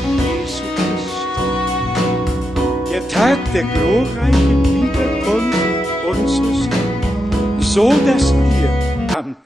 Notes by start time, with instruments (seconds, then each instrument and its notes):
Already playing: fingered electric bass B1, upright piano B3 D#4 F#4 B4, downlifter
0.04 cello C#4
0.17 upright piano B3 D#4 F#4 B4, cello B3, kick, closed hi-hat
0.48 cello D#4, closed hi-hat
0.63 closed hi-hat
0.76 upright piano B3 D#4 F#4 A#4, snare, clap, closed hi-hat
1.08 cello F#4, closed hi-hat
1.36 fingered electric bass B1, upright piano B3 D#4 F#4 B4, closed hi-hat
1.67 closed hi-hat
1.82 fingered electric bass A#1
1.96 upright piano B3 D#4 F#4 B4, snare, clap, closed hi-hat
2.27 fingered electric bass B1, kick, closed hi-hat
2.41 closed hi-hat
2.55 upright piano B3 D#4 F#4 B4, kick, closed hi-hat
2.86 closed hi-hat
3.01 closed hi-hat
3.14 cello B3, upright piano B3 D#4 F#4 B4, snare, clap, closed hi-hat
3.45 fingered electric bass A#1, kick, closed hi-hat
3.61 cello B3
3.75 fingered electric bass B1, upright piano B2 B3 E4 G#4 B4, kick, closed hi-hat
4.05 closed hi-hat
4.20 fingered electric bass C#2, cello C#4
4.33 upright piano B3 E4 G#4 B4, snare, clap, closed hi-hat
4.64 fingered electric bass B1, kick, closed hi-hat
4.81 cello D#4
4.94 upright piano B3 E4 G#4 C#5, kick, closed hi-hat
5.24 cello E4, snare, closed hi-hat
5.39 closed hi-hat
5.52 upright piano B3 E4 F#4 B4, snare, clap, closed hi-hat
5.60 upright piano G#4
5.84 cello E4, closed hi-hat
6.12 fingered electric bass B1, upright piano B3 E4 G#4 B4, cello C#4, closed hi-hat
6.43 closed hi-hat
6.57 fingered electric bass A#1, cello B3
6.71 upright piano B3 E4 G#4 B4, snare, clap, closed hi-hat
7.02 fingered electric bass B1, cello G#3, kick, closed hi-hat
7.31 upright piano B3 E4 G#4 B4, kick, closed hi-hat
7.62 kick, closed hi-hat
7.77 closed hi-hat
7.91 upright piano B3 E4 G#4 B4, cello C#4, snare, clap, closed hi-hat
8.20 fingered electric bass C#2, upright piano G#2 C#4 F4 G#4 B4, kick, closed hi-hat
8.38 cello B3
8.51 closed hi-hat
8.81 closed hi-hat
8.96 fingered electric bass B1, cello A#3
9.09 upright piano C#4 F4, snare, clap, closed hi-hat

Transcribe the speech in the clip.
Jesu Christi. Der Tag der glorreichen Wiederkunft unseres Herrn, so dass ihr am